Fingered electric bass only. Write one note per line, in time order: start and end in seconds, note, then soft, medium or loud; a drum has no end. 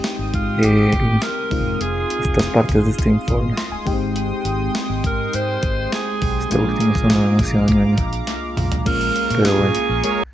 0.19 0.30 G#1 medium
0.34 0.56 G#2 medium
0.63 0.85 G#1 medium
0.93 1.15 G#1 medium
1.51 1.73 F1 medium
1.80 2.03 F1 medium
2.25 2.47 F1 medium
2.69 2.91 G1 medium
3.28 3.50 G#1 medium
3.87 4.31 G#1 loud
4.45 4.67 G#1 loud
4.89 5.00 G#1 loud
5.04 5.26 G#2 medium
5.34 5.56 G#2 medium
5.63 5.85 G#1 medium
6.22 6.44 B1 medium
6.51 6.73 A#1 loud
6.95 7.17 A#1 medium
7.39 7.61 A#1 medium
7.98 8.20 A#1 medium
8.57 8.79 B1 medium
8.86 9.08 A#1 loud
9.30 9.41 A#2 medium
9.45 muted fingered electric bass stroke soft
9.59 9.71 A#2 loud
9.89 10.00 A#1 medium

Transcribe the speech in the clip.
eh, estas partes de este informe. Este último sonó demasiado ñoño. Pero bueno,